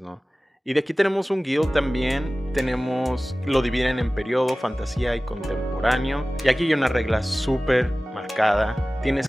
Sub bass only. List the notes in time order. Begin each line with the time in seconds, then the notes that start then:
1.63 F#1
3.06 C#2
3.30 F#2
3.54 F#1
4.01 G#1
4.73 A#1
4.97 F1
5.44 F#1
6.87 C#2
7.10 F#2
7.34 F#1
7.82 G#1
8.53 A#1
8.78 A#1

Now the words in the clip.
¿no? Y de aquí tenemos un guild también. Tenemos, lo dividen en periodo, fantasía y contemporáneo. Y aquí hay una regla súper marcada tienes